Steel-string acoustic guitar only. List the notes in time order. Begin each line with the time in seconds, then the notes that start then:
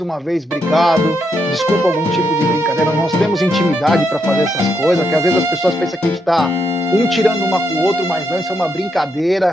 0.61 F3 A3 C4 F4 A4
0.96 F3 A3 C4 F4 A4
1.32 F3 A3 C4 F4 A4
1.68 F3 A3 C4 F4 A4
2.05 A#2 D3 F3 A#3 D4 A4
2.40 A#2 D3 F3 A#3 D4 A4
2.78 A#2 D3 F3 A#3 D4 A4
3.13 A#2 D3 F3 A#3 D4 A4
3.51 C3 G3 A#3 E4 G4
3.87 C3 G3 A#3 E4 G4
4.23 C3 G3 A#3 E4 G4
4.59 C3 G3 A#3 E4 G4
4.95 F3 C4 E4 A4
5.31 F3 C4 E4 A4
5.67 F3 C4 E4 A4
6.03 F3 C4 E4 A4
6.38 F3 C4 A4